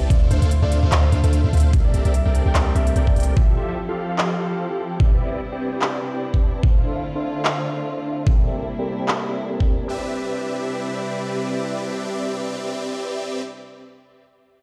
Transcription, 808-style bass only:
Already playing: C2
0.10 D2
0.31 D2
0.42 D2
0.62 D2
0.83 D2
0.92 D2
1.12 D2
1.24 D2
1.44 D2
1.53 D2
1.73 C2
1.94 C2
2.05 C2
2.25 C2
2.46 C2
2.55 C2
2.75 C2
2.96 C2
3.16 C2

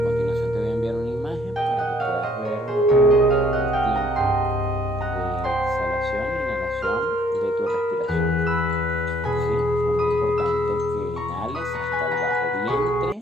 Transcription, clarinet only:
Already playing: A#4
2.90 D#5
5.46 C5
6.83 A#4
8.08 B4
9.25 G#4
11.57 B4
12.69 G#4

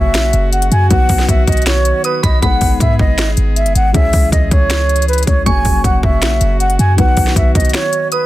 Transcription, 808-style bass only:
Already playing: F#1
0.15 A#1
0.34 F#1
0.72 F#2
0.91 B1
1.10 B1
1.28 B1
1.47 B1
2.23 B1
2.42 G#1
2.61 G#1
2.80 G#2
2.99 G#1
3.37 G#1
3.66 F#1
3.75 G#1
3.94 C#2
4.13 C#2
4.32 C#2
4.51 C#2
5.27 C#2
5.46 F#1
5.65 F#1
5.84 F#1
6.03 F#1
6.22 A#1
6.41 F#1
6.79 F#2
6.98 B1
7.17 B1
7.36 B1
7.55 B1

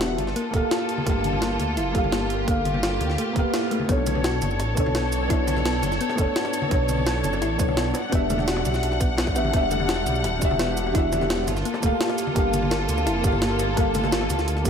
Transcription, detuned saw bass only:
Already playing: E1
0.18 G1
0.54 D1
1.07 G1
1.60 D2
1.77 F1
1.95 G1
2.48 G1
3.01 D2
3.36 D1
3.89 B1
4.42 F#1
4.60 A1
4.77 B1
5.30 B1
5.83 F#1
6.18 F#1
6.71 B1
7.24 F#1
7.42 A1
7.59 B1
8.12 E1
8.65 B1
8.83 B1
9.36 A1
9.54 E1
10.06 B1
10.24 D1
10.42 E1
10.95 E1
11.48 G1
11.83 D1
12.36 G1
12.89 D2
13.06 F1
13.24 G1
13.77 G1
14.30 D2
14.65 G1

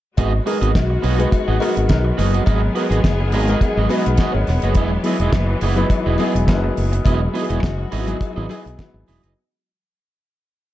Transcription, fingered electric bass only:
0.18 G#1
0.62 G#1
0.76 B1
1.04 B1
1.48 G#1
1.77 G#1
1.90 B1
2.19 F#1
2.47 G#1
2.91 G#1
3.05 F#1
3.34 G#1
3.77 G#1
4.07 B1
4.34 G#1
4.48 E1
4.63 F#1
4.76 E1
5.20 E1
5.33 F#1
5.62 F#1
6.06 E1
6.35 E1
6.48 F#1
6.78 F#1
7.06 E1
7.50 E1
7.63 F#1
7.93 G#1
8.37 G#1
8.66 B1
8.94 G#1
9.09 E1
9.24 F#1

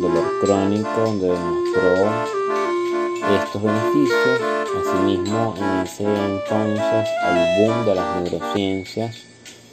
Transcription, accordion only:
0.07 A3 C#4 E4
0.53 A3 C#4 E4
0.82 A3 D4 F4
1.28 A3 D4 F4
1.74 A3 D4 F4
2.02 A3 D4 F4
2.48 A3 D4 F4
2.91 A3 D4 F4
3.21 A3 D4 F4
3.66 A3 D4 F4
4.11 A3 D4 F4
4.40 A3 D4 F4
4.85 A3 D4 F4
5.29 A3 D4 F4
5.59 A3 C#4 E4
6.04 A3 C#4 E4
6.48 A3 C#4 E4
6.78 A3 C#4 E4
7.21 A3 C#4 E4
7.66 A3 C#4 E4
7.97 A#3 D4 G4
8.40 A#3 D4 G4

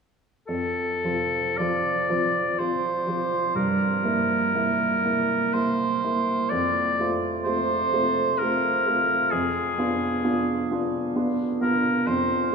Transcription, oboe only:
0.47 A4
1.57 D5
2.59 C5
3.56 A#4
5.53 C5
6.49 D5
7.43 C5
8.38 A#4
9.31 G#4
11.62 A#4
12.07 C5

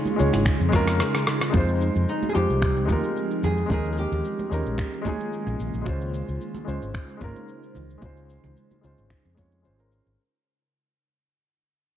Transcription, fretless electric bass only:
0.20 C#2
0.33 G#1
0.60 F2
1.54 F2
1.96 F2
2.36 F2
2.49 C2
2.89 D#2
3.43 F2
3.70 D#2
4.12 D#2
4.51 D#2
4.66 A#1
5.47 A#1
5.59 A#1
5.73 A#1
5.86 C#2
6.28 C#2
6.68 C#2
6.82 G#1
7.21 G#1
7.75 C#2
8.02 C#2
8.44 C#2
8.84 C#2
8.98 G#1
9.25 F2
9.65 G#1
10.06 G#1

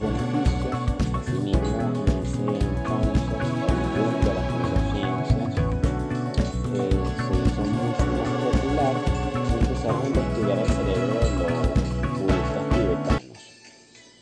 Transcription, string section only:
Already playing: D4 C#5 F#5
2.61 E4 C#5 G#5
6.91 D4 C#5 F#5
10.14 C#4 B4 E5
12.30 C#4 A4 E5
12.73 C#4 A4 E5
13.10 C#4 A4 E5

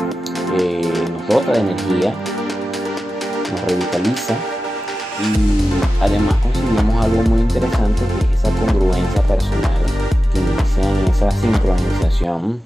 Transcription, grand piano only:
0.00 F3 A3 C4 F4
0.34 F3 A3 C4 F4
1.54 G2 G3 A#3 D4 G4
1.90 G2 G3 A#3 D4 G4
2.25 G2 G3 A#3 D4 G4
2.49 G2 G3 A#3 D4 G4
2.85 G2 G3 A#3 D4 G4
3.20 G2 G3 A#3 D4 G4
3.44 G2 G3 A#3 D4 G4
3.80 G2 G3 A#3 D4 G4
3.92 G2 G3 A#3 D4 G4
4.28 G2 G3 A#3 D4 G4

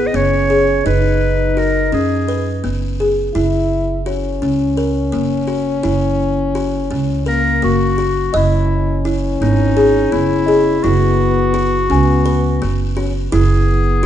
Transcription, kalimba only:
0.14 B3
0.50 G#4
0.86 D#4
1.57 F#4
1.92 C#4
2.28 B4
2.64 B3
3.00 G#4
3.35 E4
4.06 F#4
4.42 C#4
4.77 A#4
5.12 A#3
5.47 F#4
5.83 E4
6.55 F#4
6.91 C#4
7.26 A#4
7.62 A#3
7.98 F#4
8.34 D#5
9.05 E4
9.42 B3
9.77 G#4
10.12 B3
10.48 G#4
10.84 E4
11.54 F#4
11.90 C#4
12.26 B4
12.62 B3
12.97 F#4
13.32 E4

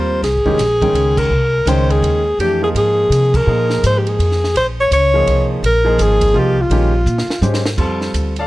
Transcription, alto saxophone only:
Already playing: C5
0.24 G#4
1.18 A#4
1.69 C5
1.91 G#4
2.40 G4
2.64 G#4
2.77 G#4
3.36 A#4
3.86 C5
3.99 G4
4.09 G#4
4.57 C5
4.80 C#5
4.93 C#5
5.66 A#4
6.02 G#4
6.39 G4
6.61 F4

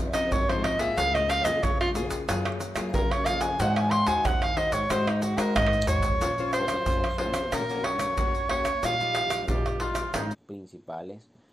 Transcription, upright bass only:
0.13 C#3
0.32 C#2
0.98 C#2
1.45 F2
1.63 F2
2.10 C#2
2.28 F#2
2.76 F#3
2.94 F#2
3.59 G#2
4.07 D#2
4.25 D#2
4.72 G#2
4.90 G#2
5.37 G#3
5.55 G#2
6.21 A#1
6.87 F2
7.53 A#1
8.19 C#2
8.83 A#1
9.49 A#1
10.15 G#1

